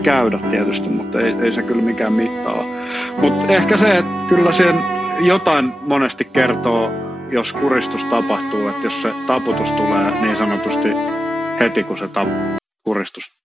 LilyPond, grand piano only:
<<
  \new Staff \with { instrumentName = "Grand piano" } { \time 4/4 \key d \major \tempo 4 = 76 <g d' e'>8 <g d' e'>4 <g d' e'>2 r8 | <g b fis'>8 <g b cis'>4 <g bes b fis'>2 r8 | <a e' fis'>8 <a e' a'>4 <a e' fis'>2 r8 | <a d' e'>8 <a d' e'>4 <a d' e'>2 <g d' e'>8 | }
  \new Staff \with { instrumentName = "Grand piano" } { \clef bass \time 4/4 \key d \major <e, b,>2.~ <e, b,>8 r8 | <g, d>1 | <fis, cis>1 | <d, a,>2.~ <d, a,>8 <e, b,>8 | }
>>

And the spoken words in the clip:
käydä tietysti, mutta ei, ei se kyllä mikään mitta ole. Mutta ehkä se, että kyllä sen jotain monesti kertoo, jos kuristus tapahtuu, että jos se taputus tulee niin sanotusti heti, kun se tap, kuristus